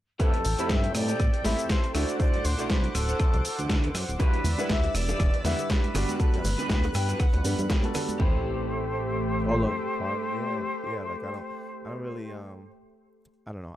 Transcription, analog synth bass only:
0, 0, Header, 1, 2, 480
1, 0, Start_track
1, 0, Tempo, 500000
1, 189, Time_signature, 4, 2, 24, 8
1, 12976, End_track
2, 0, Start_track
2, 0, Title_t, "Analog synth bass"
2, 0, Program_c, 0, 38
2, 430, Note_on_c, 0, 33, 101
2, 526, Note_off_c, 0, 33, 0
2, 668, Note_on_c, 0, 43, 94
2, 849, Note_off_c, 0, 43, 0
2, 910, Note_on_c, 0, 45, 86
2, 1090, Note_off_c, 0, 45, 0
2, 1150, Note_on_c, 0, 45, 85
2, 1246, Note_off_c, 0, 45, 0
2, 1388, Note_on_c, 0, 33, 83
2, 1485, Note_off_c, 0, 33, 0
2, 1868, Note_on_c, 0, 38, 98
2, 1965, Note_off_c, 0, 38, 0
2, 2349, Note_on_c, 0, 38, 104
2, 2446, Note_off_c, 0, 38, 0
2, 2484, Note_on_c, 0, 36, 44
2, 2568, Note_off_c, 0, 36, 0
2, 2589, Note_on_c, 0, 36, 99
2, 2770, Note_off_c, 0, 36, 0
2, 2832, Note_on_c, 0, 26, 86
2, 3012, Note_off_c, 0, 26, 0
2, 3205, Note_on_c, 0, 36, 94
2, 3281, Note_off_c, 0, 36, 0
2, 3443, Note_on_c, 0, 38, 95
2, 3742, Note_off_c, 0, 38, 0
2, 3788, Note_on_c, 0, 42, 98
2, 3885, Note_off_c, 0, 42, 0
2, 3921, Note_on_c, 0, 26, 89
2, 3999, Note_off_c, 0, 26, 0
2, 4267, Note_on_c, 0, 40, 105
2, 4364, Note_off_c, 0, 40, 0
2, 4509, Note_on_c, 0, 38, 97
2, 4690, Note_off_c, 0, 38, 0
2, 4746, Note_on_c, 0, 28, 92
2, 4928, Note_off_c, 0, 28, 0
2, 4989, Note_on_c, 0, 28, 86
2, 5086, Note_off_c, 0, 28, 0
2, 5228, Note_on_c, 0, 40, 83
2, 5325, Note_off_c, 0, 40, 0
2, 5709, Note_on_c, 0, 31, 104
2, 5805, Note_off_c, 0, 31, 0
2, 6186, Note_on_c, 0, 31, 102
2, 6284, Note_off_c, 0, 31, 0
2, 6321, Note_on_c, 0, 38, 45
2, 6407, Note_off_c, 0, 38, 0
2, 6429, Note_on_c, 0, 38, 98
2, 6610, Note_off_c, 0, 38, 0
2, 6669, Note_on_c, 0, 43, 94
2, 6850, Note_off_c, 0, 43, 0
2, 7042, Note_on_c, 0, 38, 92
2, 7119, Note_off_c, 0, 38, 0
2, 7148, Note_on_c, 0, 43, 85
2, 7245, Note_off_c, 0, 43, 0
2, 7282, Note_on_c, 0, 43, 83
2, 7359, Note_off_c, 0, 43, 0
2, 7870, Note_on_c, 0, 33, 90
2, 9271, Note_off_c, 0, 33, 0
2, 12976, End_track
0, 0, End_of_file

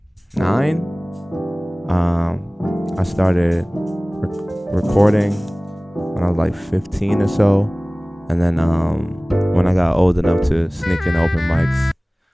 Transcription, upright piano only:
0, 0, Header, 1, 2, 480
1, 0, Start_track
1, 0, Key_signature, 1, "major"
1, 0, Tempo, 557103
1, 333, Time_signature, 4, 2, 24, 8
1, 10266, End_track
2, 0, Start_track
2, 0, Title_t, "Upright piano"
2, 0, Program_c, 0, 0
2, 316, Note_on_c, 0, 43, 45
2, 325, Note_on_c, 0, 50, 39
2, 336, Note_on_c, 0, 57, 42
2, 345, Note_on_c, 0, 59, 41
2, 354, Note_on_c, 0, 66, 47
2, 1129, Note_off_c, 0, 59, 0
2, 1133, Note_on_c, 0, 52, 38
2, 1142, Note_on_c, 0, 59, 34
2, 1152, Note_on_c, 0, 62, 35
2, 1163, Note_on_c, 0, 67, 40
2, 2241, Note_on_c, 0, 41, 46
2, 2249, Note_off_c, 0, 43, 0
2, 2252, Note_on_c, 0, 51, 46
2, 2253, Note_off_c, 0, 50, 0
2, 2256, Note_off_c, 0, 52, 0
2, 2258, Note_off_c, 0, 57, 0
2, 2260, Note_off_c, 0, 59, 0
2, 2262, Note_on_c, 0, 55, 43
2, 2265, Note_off_c, 0, 62, 0
2, 2268, Note_off_c, 0, 66, 0
2, 2270, Note_on_c, 0, 57, 45
2, 2271, Note_off_c, 0, 67, 0
2, 2283, Note_on_c, 0, 65, 53
2, 3199, Note_off_c, 0, 51, 0
2, 3212, Note_on_c, 0, 51, 38
2, 3217, Note_off_c, 0, 55, 0
2, 3223, Note_on_c, 0, 53, 35
2, 3230, Note_on_c, 0, 55, 36
2, 3239, Note_on_c, 0, 63, 46
2, 3546, Note_on_c, 0, 67, 40
2, 3699, Note_on_c, 0, 69, 41
2, 3791, Note_off_c, 0, 67, 0
2, 3860, Note_on_c, 0, 72, 48
2, 3997, Note_off_c, 0, 69, 0
2, 4020, Note_on_c, 0, 74, 47
2, 4108, Note_off_c, 0, 72, 0
2, 4161, Note_on_c, 0, 43, 45
2, 4165, Note_off_c, 0, 57, 0
2, 4172, Note_off_c, 0, 41, 0
2, 4172, Note_on_c, 0, 50, 43
2, 4177, Note_off_c, 0, 51, 0
2, 4178, Note_on_c, 0, 57, 41
2, 4182, Note_off_c, 0, 53, 0
2, 4186, Note_off_c, 0, 55, 0
2, 4190, Note_off_c, 0, 63, 0
2, 4193, Note_off_c, 0, 65, 0
2, 4195, Note_on_c, 0, 59, 41
2, 4205, Note_on_c, 0, 66, 51
2, 4269, Note_off_c, 0, 74, 0
2, 5125, Note_off_c, 0, 59, 0
2, 5130, Note_on_c, 0, 52, 43
2, 5138, Note_on_c, 0, 59, 37
2, 5149, Note_on_c, 0, 62, 34
2, 5158, Note_on_c, 0, 67, 44
2, 6092, Note_off_c, 0, 43, 0
2, 6094, Note_off_c, 0, 50, 0
2, 6096, Note_off_c, 0, 52, 0
2, 6100, Note_off_c, 0, 59, 0
2, 6101, Note_off_c, 0, 57, 0
2, 6101, Note_off_c, 0, 66, 0
2, 6101, Note_on_c, 0, 38, 55
2, 6105, Note_off_c, 0, 62, 0
2, 6107, Note_on_c, 0, 50, 49
2, 6108, Note_on_c, 0, 52, 51
2, 6110, Note_off_c, 0, 67, 0
2, 6112, Note_on_c, 0, 60, 48
2, 6114, Note_on_c, 0, 66, 60
2, 7362, Note_off_c, 0, 50, 0
2, 7375, Note_on_c, 0, 50, 40
2, 7391, Note_on_c, 0, 57, 35
2, 7402, Note_on_c, 0, 64, 41
2, 8018, Note_off_c, 0, 50, 0
2, 8020, Note_off_c, 0, 38, 0
2, 8022, Note_on_c, 0, 62, 61
2, 8023, Note_on_c, 0, 59, 63
2, 8024, Note_off_c, 0, 52, 0
2, 8025, Note_off_c, 0, 57, 0
2, 8026, Note_off_c, 0, 60, 0
2, 8026, Note_on_c, 0, 69, 70
2, 8027, Note_off_c, 0, 66, 0
2, 8028, Note_on_c, 0, 65, 59
2, 8031, Note_off_c, 0, 64, 0
2, 8309, Note_off_c, 0, 62, 0
2, 8310, Note_off_c, 0, 59, 0
2, 8311, Note_off_c, 0, 69, 0
2, 8312, Note_off_c, 0, 65, 0
2, 8822, Note_on_c, 0, 59, 73
2, 8822, Note_on_c, 0, 62, 67
2, 8826, Note_on_c, 0, 65, 63
2, 8828, Note_on_c, 0, 69, 78
2, 8964, Note_off_c, 0, 59, 0
2, 8965, Note_off_c, 0, 62, 0
2, 8966, Note_off_c, 0, 65, 0
2, 8967, Note_off_c, 0, 69, 0
2, 10266, End_track
0, 0, End_of_file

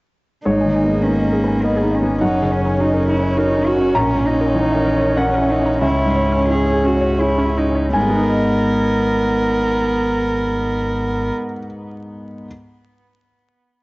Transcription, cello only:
0, 0, Header, 1, 2, 480
1, 0, Start_track
1, 0, Key_signature, 5, "minor"
1, 0, Tempo, 584795
1, 378, Time_signature, 3, 2, 24, 8
1, 3256, Tempo, 619835
1, 4696, Tempo, 689655
1, 5656, Tempo, 750000
1, 9893, End_track
2, 0, Start_track
2, 0, Title_t, "Cello"
2, 0, Program_c, 0, 42
2, 370, Note_on_c, 0, 63, 51
2, 842, Note_on_c, 0, 61, 44
2, 854, Note_off_c, 0, 63, 0
2, 1335, Note_on_c, 0, 59, 46
2, 1347, Note_off_c, 0, 61, 0
2, 1593, Note_on_c, 0, 61, 43
2, 1605, Note_off_c, 0, 59, 0
2, 1816, Note_off_c, 0, 61, 0
2, 1821, Note_on_c, 0, 63, 50
2, 2065, Note_on_c, 0, 61, 51
2, 2077, Note_off_c, 0, 63, 0
2, 2299, Note_on_c, 0, 63, 51
2, 2311, Note_off_c, 0, 61, 0
2, 2534, Note_off_c, 0, 63, 0
2, 2538, Note_on_c, 0, 64, 52
2, 2765, Note_on_c, 0, 63, 56
2, 2777, Note_off_c, 0, 64, 0
2, 3010, Note_on_c, 0, 66, 60
2, 3023, Note_off_c, 0, 63, 0
2, 3251, Note_on_c, 0, 61, 64
2, 3263, Note_off_c, 0, 66, 0
2, 3480, Note_on_c, 0, 63, 65
2, 3492, Note_off_c, 0, 61, 0
2, 4195, Note_on_c, 0, 61, 59
2, 4207, Note_off_c, 0, 63, 0
2, 4444, Note_on_c, 0, 63, 56
2, 4455, Note_off_c, 0, 61, 0
2, 4687, Note_off_c, 0, 63, 0
2, 4691, Note_on_c, 0, 64, 55
2, 5106, Note_off_c, 0, 64, 0
2, 5157, Note_on_c, 0, 68, 62
2, 5414, Note_on_c, 0, 66, 57
2, 5425, Note_off_c, 0, 68, 0
2, 5656, Note_on_c, 0, 64, 55
2, 5666, Note_off_c, 0, 66, 0
2, 5895, Note_on_c, 0, 63, 50
2, 5904, Note_off_c, 0, 64, 0
2, 6132, Note_off_c, 0, 63, 0
2, 6141, Note_on_c, 0, 59, 61
2, 8288, Note_off_c, 0, 59, 0
2, 9893, End_track
0, 0, End_of_file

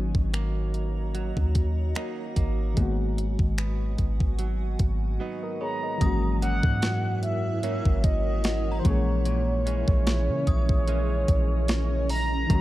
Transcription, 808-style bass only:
0, 0, Header, 1, 2, 480
1, 0, Start_track
1, 0, Tempo, 810811
1, 1639, Time_signature, 4, 2, 24, 8
1, 7462, End_track
2, 0, Start_track
2, 0, Title_t, "808-style bass"
2, 0, Program_c, 0, 38
2, 0, Note_on_c, 0, 32, 105
2, 75, Note_off_c, 0, 32, 0
2, 89, Note_on_c, 0, 32, 100
2, 785, Note_off_c, 0, 32, 0
2, 811, Note_on_c, 0, 39, 97
2, 1146, Note_off_c, 0, 39, 0
2, 1402, Note_on_c, 0, 32, 98
2, 1631, Note_off_c, 0, 32, 0
2, 1640, Note_on_c, 0, 32, 103
2, 1995, Note_off_c, 0, 32, 0
2, 2009, Note_on_c, 0, 32, 97
2, 2345, Note_off_c, 0, 32, 0
2, 2361, Note_on_c, 0, 32, 107
2, 2821, Note_off_c, 0, 32, 0
2, 2841, Note_on_c, 0, 32, 96
2, 3070, Note_off_c, 0, 32, 0
2, 3560, Note_on_c, 0, 32, 112
2, 3914, Note_off_c, 0, 32, 0
2, 3928, Note_on_c, 0, 44, 106
2, 4625, Note_off_c, 0, 44, 0
2, 4651, Note_on_c, 0, 32, 102
2, 5217, Note_off_c, 0, 32, 0
2, 5241, Note_on_c, 0, 34, 109
2, 5826, Note_off_c, 0, 34, 0
2, 5849, Note_on_c, 0, 34, 110
2, 6092, Note_on_c, 0, 49, 105
2, 6101, Note_off_c, 0, 34, 0
2, 6196, Note_off_c, 0, 49, 0
2, 6201, Note_on_c, 0, 34, 110
2, 6661, Note_off_c, 0, 34, 0
2, 6682, Note_on_c, 0, 34, 103
2, 7377, Note_off_c, 0, 34, 0
2, 7401, Note_on_c, 0, 32, 113
2, 7462, Note_off_c, 0, 32, 0
2, 7462, End_track
0, 0, End_of_file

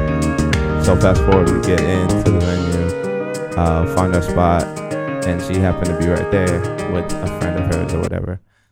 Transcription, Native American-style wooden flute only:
0, 0, Header, 1, 2, 480
1, 0, Start_track
1, 0, Tempo, 625000
1, 1850, Time_signature, 4, 2, 24, 8
1, 6199, End_track
2, 0, Start_track
2, 0, Title_t, "Native American-style wooden flute"
2, 0, Program_c, 0, 77
2, 0, Note_on_c, 0, 73, 98
2, 400, Note_on_c, 0, 70, 91
2, 411, Note_off_c, 0, 73, 0
2, 877, Note_on_c, 0, 68, 83
2, 888, Note_off_c, 0, 70, 0
2, 1363, Note_off_c, 0, 68, 0
2, 1849, Note_on_c, 0, 70, 85
2, 2083, Note_on_c, 0, 71, 95
2, 2094, Note_off_c, 0, 70, 0
2, 2799, Note_off_c, 0, 71, 0
2, 2804, Note_on_c, 0, 70, 80
2, 3496, Note_off_c, 0, 70, 0
2, 3770, Note_on_c, 0, 73, 92
2, 4219, Note_off_c, 0, 73, 0
2, 4485, Note_on_c, 0, 68, 100
2, 5417, Note_off_c, 0, 68, 0
2, 6199, End_track
0, 0, End_of_file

